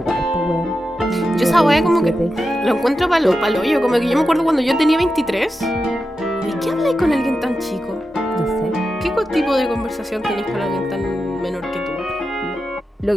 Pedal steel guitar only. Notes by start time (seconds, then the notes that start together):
0.10 C5 A5
1.00 A4 F5
1.24 A4 D#5
2.38 C#5 G#5
3.32 G#4 F5
3.56 G#4 D#5
3.91 F4 C#5
4.29 C5
4.71 E5 A#5
5.63 A#4 G5
5.87 A#4 F5
6.22 G4 E5
6.44 E4 C5
7.00 A#4 D#5
8.17 A4 F5
8.74 F#4 D#5
9.33 C#5 G#5
10.25 G#4 F5
10.48 C#4 A#4
11.64 F4 C#5
11.99 F#4 D#5
12.22 G#4 F5
12.56 F4 C#5